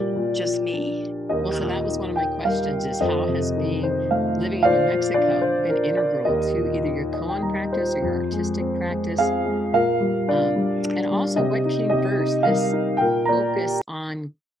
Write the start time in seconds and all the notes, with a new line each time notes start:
Already playing: A#2 G3 G4 A#4 D5
0.16 A#2
0.45 F3
0.73 D4
1.29 D#2 G4 A#4 D#5
1.60 A#2
1.88 D#3
2.16 G5
2.44 G3 A#4 F5
3.00 F2 A4 C5 D#5
3.28 C3
3.56 D#3
3.83 C5
4.11 A3 F5
4.63 A#2 C5 D5 F5
4.92 F3
5.14 D4 D5
5.41 C5
5.69 F4 A#4
5.97 D5
6.25 D#2 G4 A#4 D#5
6.56 A#2
6.84 D#3
7.13 D#5
7.28 G5
7.42 G3 A#5
7.73 F4 C5
8.02 F2
8.32 G#3
8.60 C4
8.89 G#3
9.17 C4 G#4 F5
9.45 G#3
9.73 A#2 A#4 F5
10.00 G3
10.28 D4 F4 D5
10.56 G3
10.84 D4
11.11 G3
11.36 C3 G4 D#5
11.65 D#4
11.90 C3 G4 D#5
12.19 D#4
12.43 G3 A#4 F5
12.72 D#4
12.97 A#2 A#4 G5
13.25 A#3 D5 A#5
13.56 G4